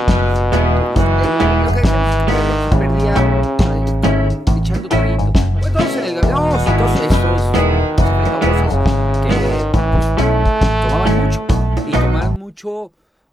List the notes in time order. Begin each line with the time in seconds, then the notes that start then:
Already playing: B2
0.08 F#1 F#2 G#3 E4 B4, kick, snare, closed hi-hat
0.36 closed hi-hat
0.52 E1 E2 E3 G#3 B3 E4 G#4 B4 E5, closed hi-hat, high bongo, low bongo
0.96 F#1 F#2 E3 F#3 D#4 F#4, kick, closed hi-hat, high bongo
1.23 muted clean electric guitar stroke, closed hi-hat, high bongo
1.40 E1 E2 E3 G#3 B3 E4 G#4 B4 E5, closed hi-hat, high bongo
1.68 F#1 F#2, closed hi-hat
1.84 G#1 G#2 E3, kick, snare, closed hi-hat
2.12 closed hi-hat
2.27 D#3 G#3 B3 E4 G#4 B4 E5, open hi-hat, low bongo
2.72 A1 A2 C#3, kick, closed hi-hat, high bongo
3.00 closed hi-hat
3.15 B1 B2 A3 C#4 E4 A4 C#5 E5, closed hi-hat
3.43 closed hi-hat
3.59 A1 A2, kick, snare, closed hi-hat
3.87 closed hi-hat
4.03 G#1 G#2 A3 C#4 E4 A4 C#5 E5, closed hi-hat, high bongo, low bongo
4.30 closed hi-hat
4.47 A1 A2, kick, closed hi-hat, high bongo
4.74 muted clean electric guitar stroke, closed hi-hat, high bongo
4.91 A1 A2 A3 C#4 E4 A4 C#5 E5, closed hi-hat, high bongo
5.19 G#1 G#2, closed hi-hat
5.35 F#1 F#2, kick, snare, closed hi-hat
5.63 closed hi-hat
5.79 B2 A3 C#4 E4 A4 C#5 E5, snare, open hi-hat, low bongo
6.08 closed hi-hat
6.23 E1 E2, kick, closed hi-hat, high bongo
6.51 F#3 D#4 F#4, closed hi-hat
6.66 G#1 G#2 E3 G#3 B3 E4 G#4 B4 E5, closed hi-hat
6.95 snare
7.10 F#1 F#2 G#3 E4 B4, kick, snare, closed hi-hat
7.38 closed hi-hat
7.54 E1 E2 D#3 G#3 B3 E4 G#4 B4 E5, closed hi-hat, high bongo, low bongo
7.98 F#1 F#2 E3 F#3 D#4 F#4, kick, closed hi-hat, high bongo
8.25 muted clean electric guitar stroke, closed hi-hat, high bongo
8.41 E1 E2 E3 G#3 B3 E4 G#4 B4 E5, closed hi-hat, high bongo
8.70 F#1 F#2 C#3, closed hi-hat
8.86 G#1 G#2, kick, snare, closed hi-hat
9.14 closed hi-hat
9.29 D#3 G#3 B3 E4 G#4 B4 E5, snare, open hi-hat, low bongo
9.40 C#3
9.49 D#3
9.59 closed hi-hat
9.74 A1 A2 E3, kick, closed hi-hat, high bongo
10.02 closed hi-hat
10.17 B1 B2 A3 C#4 E4 A4 C#5 E5, closed hi-hat
10.46 kick, closed hi-hat
10.61 A1 A2, kick, snare, closed hi-hat
10.89 closed hi-hat
11.05 G#1 G#2 A3 C#4 E4 A4 C#5 E5, closed hi-hat, high bongo
11.33 closed hi-hat
11.49 B1 B2, kick, closed hi-hat, high bongo
11.77 muted clean electric guitar stroke, closed hi-hat, high bongo
11.93 B1 B2 F#3 B3 D#4 F#4 B4 D#5, closed hi-hat, high bongo
12.21 A1 A2, closed hi-hat